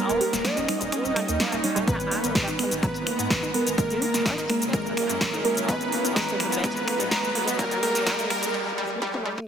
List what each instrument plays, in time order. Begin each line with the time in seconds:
Already playing: synth stab G3 D#4 C#5, ambient pad G3 C#4 D#4, digital synth lead A#4
0.09 sub bass D#1, synth pluck A#3, closed hi-hat, cabasa
0.21 synth pluck G4, open hi-hat
0.33 sub bass D#1, synth pluck A#3, snare, closed hi-hat, cabasa
0.45 synth pluck A#3, digital synth lead D#5, snare, closed hi-hat, cabasa
0.57 sub bass D#1, synth pluck C#4, closed hi-hat, cabasa
0.68 synth stab G3 D#4 C#5, finger snap, open hi-hat
0.81 sub bass D#1, synth pluck D#4, closed hi-hat, cabasa
0.92 synth pluck C#4, finger snap, closed hi-hat, cabasa
1.05 sub bass D#1, cabasa
1.16 synth pluck G3, finger snap, open hi-hat
1.28 sub bass D#2, synth pluck A#3, closed hi-hat, cabasa
1.40 snare, closed hi-hat, cabasa
1.52 sub bass D#1, synth pluck A#3, closed hi-hat, cabasa
1.64 synth stab G3 D#4 C#5, open hi-hat
1.76 sub bass D#1, synth pluck G3, closed hi-hat, cabasa
1.88 synth pluck G#3, ambient pad G#3 B3 A#5, synth stab G#3 B3 A#5, digital synth lead B4, kick, closed hi-hat, riser, cabasa
2.00 sub bass G#1, closed hi-hat, cabasa
2.11 synth pluck A#3, open hi-hat
2.24 sub bass G#1, synth pluck B3, closed hi-hat, cabasa
2.35 kick, snare, closed hi-hat, cabasa
2.48 sub bass G#1, synth pluck D#4, closed hi-hat, cabasa
2.59 synth stab G#3 B3 A#4, synth pluck B3, finger snap, open hi-hat
2.71 sub bass G#1, closed hi-hat, cabasa
2.83 synth pluck G#3, synth stab G#3 B3 A#5, digital synth lead B4, finger snap, kick, closed hi-hat, cabasa
2.95 sub bass G#1, cabasa
3.07 synth pluck A#3, finger snap, open hi-hat
3.19 sub bass G#2, synth pluck B3, closed hi-hat, cabasa
3.30 kick, snare, closed hi-hat, cabasa
3.43 sub bass G#1, synth pluck D#4, cabasa
3.54 synth stab G#3 B3 A#4, synth pluck B3, open hi-hat
3.67 sub bass G#1, closed hi-hat, cabasa
3.78 ambient pad F#3 C#4 E4 G#4 A#4, synth pluck G#3, synth stab G#3 A#3, digital synth lead A#4, kick, closed hi-hat, cabasa
3.90 sub bass F#1, closed hi-hat, cabasa
4.02 synth pluck A#3, open hi-hat
4.14 sub bass F#1, synth pluck A#3, snare, closed hi-hat, cabasa
4.26 kick, snare, closed hi-hat, cabasa
4.38 sub bass F#1, synth pluck D#4, closed hi-hat, cabasa
4.49 synth stab G#3 A#3 A#4, synth pluck A#3, finger snap, open hi-hat
4.62 sub bass F#1, closed hi-hat, cabasa
4.73 synth stab G#3 A#3 A#4, synth pluck G#3, digital synth lead A#4, finger snap, kick, closed hi-hat, cabasa
4.86 sub bass F#1, cabasa
4.97 synth pluck A#3, finger snap, open hi-hat
5.09 sub bass F#2, synth pluck A#3, closed hi-hat, cabasa
5.21 kick, snare, closed hi-hat, cabasa
5.33 sub bass F#1, synth pluck D#4, cabasa
5.45 synth stab G#3 A#3 A#4, synth pluck A#3, open hi-hat
5.57 sub bass F#1, closed hi-hat, cabasa
5.68 synth stab G#3 B3 A#5, synth pluck G#3, ambient pad G#3 B3 A#5, digital synth lead B4, kick, closed hi-hat, cabasa
5.81 sub bass G#1, closed hi-hat, cabasa
5.92 synth pluck A#3, open hi-hat
6.04 sub bass G#1, synth pluck B3, closed hi-hat, cabasa
6.16 synth pluck G#3, synth stab G#3 B3 A#5, digital synth lead B4, kick, snare, closed hi-hat, cabasa
6.28 sub bass G#1, closed hi-hat, cabasa
6.40 synth pluck A#3, finger snap, open hi-hat
6.52 sub bass G#1, synth pluck B3, closed hi-hat, cabasa
6.64 synth pluck G#3, synth stab G#3 B3 A#5, digital synth lead B4, finger snap, kick, closed hi-hat, cabasa
6.76 sub bass G#1, cabasa
6.88 synth pluck A#3, finger snap, open hi-hat
7.00 sub bass G#2, synth pluck B3, closed hi-hat, cabasa
7.11 synth pluck G#3, synth stab G#3 B3 A#5, digital synth lead B4, kick, snare, closed hi-hat, cabasa
7.24 sub bass G#1, cabasa
7.35 synth pluck A#3, open hi-hat
7.47 sub bass G#1, synth pluck B3, closed hi-hat, cabasa
7.59 synth pluck G3, synth stab G3 A#3 A#4, digital synth lead A#4, kick, closed hi-hat, cabasa
7.71 sub bass D#1, closed hi-hat, cabasa
7.83 synth pluck G3, synth stab G3 A#3 A#4, digital synth lead A#4, open hi-hat
7.95 sub bass D#1, snare, closed hi-hat, cabasa
8.07 synth pluck G3, synth stab G3 A#3 A#4, digital synth lead A#4, kick, snare, closed hi-hat, cabasa
8.19 sub bass D#1, closed hi-hat, cabasa
8.30 synth pluck G3, synth stab G3 A#3 A#4, digital synth lead A#4, finger snap, open hi-hat
8.43 sub bass D#1, closed hi-hat, cabasa
8.54 synth pluck G3
8.78 synth pluck G3
9.02 synth pluck G3, high tom
9.14 high tom
9.26 synth pluck G3